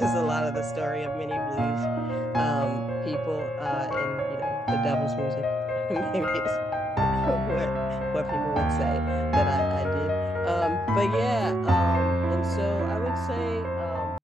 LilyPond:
<<
  \new Staff \with { instrumentName = "Grand piano" } { \time 3/4 \key ees \mixolydian \tempo 4 = 77 << { aes''8 r4. f''8 r8 | aes''8 r4. <des''' f''' c''''>4 | g''8 r4. <ees''' f''' c''''>4 | \key f \lydian a''8 r4. g''8 r8 |
gis''8 r4. b''8 r8 | a''8 r2 r8 | } \\ { \tuplet 3/2 { r8 f''8 des''8 f''8 des''8 aes''8 r8 ees''8 c''8 } | \tuplet 3/2 { r8 des''8 c''8 des''8 c''8 aes''8 c''8 des''8 aes''8 } | \tuplet 3/2 { r8 ees''8 c''8 ees''8 c''8 g''8 c''8 ees''8 g''8 } | \tuplet 3/2 { r8 e''8 c''8 e''8 c''8 a''8 r8 f''8 c''8 } |
\tuplet 3/2 { r8 dis''8 ais'8 dis''8 ais'8 gis''8 r8 cis''8 fis'8 } | \tuplet 3/2 { r8 c''8 e'8 c''8 e'8 a''8 e'8 c''8 a''8 } | } >> }
  \new Staff \with { instrumentName = "Grand piano" } { \clef bass \time 3/4 \key ees \mixolydian bes,4.~ bes,16 ees'16 bes,8 ees'8 | bes,4.~ bes,16 ees'16 r4 | bes,4.~ bes,16 ees'16 r4 | \key f \lydian c,4.~ c,16 d'16 ees,4 |
fis,2 a,4 | f,2. | }
>>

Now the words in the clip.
is a lot of the story of many blues um, people uh, and you know the devil's music. Maybe it's what what people would say that I, I did. Um, but yeah, um, and so I would say um,